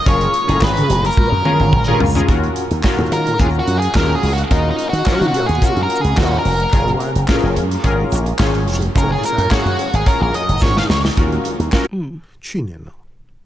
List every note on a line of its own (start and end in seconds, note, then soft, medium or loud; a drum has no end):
0.06 0.26 F#1 loud
0.06 0.33 C#4 medium
0.06 0.33 F4 medium
0.06 0.33 G#4 medium
0.06 0.33 A#4 medium
0.06 0.64 C#5 medium
0.06 kick loud
0.06 closed hi-hat loud
0.21 closed hi-hat medium
0.34 closed hi-hat medium
0.48 0.58 F#1 loud
0.48 1.09 C#4 medium
0.48 1.10 F4 medium
0.48 1.10 G#4 medium
0.48 1.10 A#5 loud
0.48 closed hi-hat medium
0.61 0.81 G#1 loud
0.61 1.06 B4 medium
0.61 kick loud
0.61 snare loud
0.61 clap medium
0.77 closed hi-hat medium
0.90 1.09 F#1 loud
0.90 closed hi-hat medium
1.05 1.98 A#4 medium
1.05 closed hi-hat medium
1.17 muted slap bass stroke soft
1.17 kick loud
1.17 high tom medium
1.32 1.41 F#2 medium
1.45 1.72 C#4 medium
1.45 1.72 F4 medium
1.45 1.72 G#4 medium
1.45 1.72 A#4 loud
1.45 mid tom medium
1.60 1.69 G#1 medium
1.60 mid tom medium
1.73 1.92 G#1 loud
1.73 kick loud
1.73 mid tom medium
1.88 2.05 C#4 loud
1.88 2.05 F4 loud
1.88 2.05 G#4 loud
1.88 2.05 A#4 loud
2.00 2.20 C#2 loud
2.00 floor tom loud
2.15 2.28 C#4 medium
2.15 2.28 F4 medium
2.15 2.29 G#4 medium
2.15 2.29 A#4 medium
2.15 floor tom medium
2.28 2.48 D#2 medium
2.28 2.64 C#4 medium
2.28 2.65 F4 medium
2.28 2.65 F#4 medium
2.28 2.65 A#4 loud
2.28 kick loud
2.28 closed hi-hat loud
2.44 closed hi-hat soft
2.56 closed hi-hat medium
2.71 2.80 D#2 medium
2.71 closed hi-hat medium
2.83 3.20 C#4 medium
2.83 3.20 F4 loud
2.83 3.20 F#4 medium
2.83 3.20 A#4 loud
2.83 kick loud
2.83 snare medium
2.83 clap medium
2.99 3.08 D#2 loud
3.12 3.31 D#3 medium
3.12 3.38 A#4 loud
3.12 closed hi-hat medium
3.27 closed hi-hat medium
3.39 3.59 D#2 loud
3.39 3.75 C#4 medium
3.39 3.75 F4 medium
3.39 3.75 F#4 medium
3.39 3.46 G#4 loud
3.39 3.76 A#4 medium
3.39 kick loud
3.39 closed hi-hat medium
3.59 3.78 F#4 medium
3.67 3.87 F#2 medium
3.67 closed hi-hat medium
3.78 3.97 G#4 medium
3.82 closed hi-hat medium
3.95 4.15 D#2 medium
3.95 4.31 C#4 medium
3.95 4.31 F4 medium
3.95 4.31 F#4 medium
3.95 4.31 G#4 medium
3.95 4.15 A#4 loud
3.95 kick loud
3.95 snare loud
3.95 clap loud
4.15 4.33 G#4 medium
4.23 4.42 C#2 medium
4.23 open hi-hat medium
4.33 4.38 F#4 medium
4.38 closed hi-hat soft
4.51 4.70 D#2 medium
4.51 4.86 C#4 medium
4.51 4.69 D#4 medium
4.51 4.86 F4 medium
4.51 4.87 F#4 medium
4.51 4.87 A#4 medium
4.51 kick loud
4.51 closed hi-hat loud
4.71 4.87 D#4 medium
4.79 closed hi-hat medium
4.89 5.02 D#3 loud
4.89 5.07 F#4 medium
4.89 closed hi-hat medium
5.06 5.42 C#4 medium
5.06 5.42 F4 medium
5.06 5.42 F#4 medium
5.06 5.26 F#4 medium
5.06 5.42 A#4 loud
5.06 muted slap bass stroke soft
5.06 kick loud
5.06 snare medium
5.06 clap medium
5.21 5.30 D#3 loud
5.21 closed hi-hat soft
5.28 5.46 F#4 medium
5.34 closed hi-hat medium
5.46 5.58 D#2 medium
5.46 5.65 G#4 medium
5.46 closed hi-hat soft
5.62 5.97 C#4 medium
5.62 5.97 F4 medium
5.62 5.98 F#4 medium
5.62 5.82 F#4 loud
5.62 5.98 A#4 medium
5.62 kick loud
5.62 closed hi-hat loud
5.77 5.86 F#2 medium
5.77 closed hi-hat soft
5.83 6.01 A#4 loud
5.90 closed hi-hat medium
6.01 6.14 C#2 medium
6.01 6.19 G#4 medium
6.01 closed hi-hat medium
6.17 6.37 D#2 medium
6.17 6.53 C#4 medium
6.17 6.53 F4 medium
6.17 6.53 F#4 medium
6.17 6.37 F#4 loud
6.17 6.53 A#4 medium
6.17 kick loud
6.17 snare loud
6.17 clap loud
6.39 6.89 A#4 medium
6.45 6.65 F1 medium
6.45 open hi-hat medium
6.60 closed hi-hat medium
6.73 6.93 F#1 loud
6.73 7.09 C#4 medium
6.73 7.09 F4 medium
6.73 7.09 G#4 medium
6.73 7.09 A#4 medium
6.73 kick loud
6.73 closed hi-hat medium
6.88 closed hi-hat soft
7.00 closed hi-hat medium
7.16 7.25 F#1 loud
7.16 closed hi-hat medium
7.28 7.64 C#4 loud
7.28 7.64 F4 medium
7.28 7.64 G#4 medium
7.28 7.64 A#4 loud
7.28 kick loud
7.28 snare loud
7.28 clap medium
7.43 7.58 F#1 loud
7.56 7.76 F#2 loud
7.56 closed hi-hat medium
7.71 closed hi-hat medium
7.84 8.04 G#1 medium
7.84 8.19 C#4 loud
7.84 8.20 F4 medium
7.84 8.20 G#4 medium
7.84 8.20 A#4 loud
7.84 kick loud
7.84 closed hi-hat medium
8.12 8.31 A#1 medium
8.12 closed hi-hat medium
8.26 closed hi-hat soft
8.39 8.68 G#1 loud
8.39 8.75 C#4 medium
8.39 8.75 F4 medium
8.39 8.75 G#4 medium
8.39 8.75 C#5 medium
8.39 kick loud
8.39 snare loud
8.39 clap loud
8.55 closed hi-hat soft
8.68 8.87 F1 medium
8.68 open hi-hat medium
8.82 closed hi-hat soft
8.95 9.15 F#1 loud
8.95 9.31 C#4 medium
8.95 9.31 F4 medium
8.95 9.31 G#4 medium
8.95 9.12 A#4 medium
8.95 9.31 C#5 medium
8.95 kick loud
8.95 closed hi-hat medium
9.12 9.23 G#4 medium
9.23 9.53 A#4 medium
9.23 closed hi-hat medium
9.38 9.47 F#2 medium
9.38 closed hi-hat medium
9.51 9.86 C#4 medium
9.51 9.96 F#4 medium
9.51 9.87 G#4 medium
9.51 9.87 C#5 loud
9.51 9.87 F5 medium
9.51 muted slap bass stroke soft
9.51 kick loud
9.51 snare loud
9.51 clap medium
9.66 9.75 F#2 medium
9.66 closed hi-hat soft
9.79 closed hi-hat medium
9.93 10.03 G#1 loud
9.93 10.08 G#4 loud
9.93 closed hi-hat medium
10.06 10.42 C#4 medium
10.06 10.42 F4 medium
10.06 10.42 G#4 medium
10.06 10.21 A#4 loud
10.06 10.42 C#5 medium
10.06 kick loud
10.06 closed hi-hat medium
10.21 10.30 A#1 medium
10.21 10.34 A#4 medium
10.34 10.61 D#5 medium
10.34 closed hi-hat medium
10.49 10.58 F#1 medium
10.49 closed hi-hat medium
10.62 10.81 G#1 medium
10.62 10.97 C#4 medium
10.62 10.97 F4 medium
10.62 10.98 G#4 medium
10.62 10.98 A#4 medium
10.62 10.77 C#5 loud
10.62 kick loud
10.62 snare medium
10.77 10.82 F5 loud
10.77 snare medium
10.89 11.09 C#2 medium
10.89 10.98 C#5 medium
10.89 snare loud
11.05 snare medium
11.17 11.37 D#2 medium
11.17 11.53 C#4 medium
11.17 11.53 F4 medium
11.17 11.53 F#4 medium
11.17 11.53 A#4 medium
11.17 kick loud
11.17 closed hi-hat loud
11.32 closed hi-hat soft
11.45 closed hi-hat medium
11.60 11.69 D#2 loud
11.60 closed hi-hat medium
11.72 11.88 C#4 loud
11.72 11.88 F4 medium
11.72 11.88 F#4 medium
11.72 11.88 A#4 loud
11.72 kick loud
11.72 snare loud
11.72 clap medium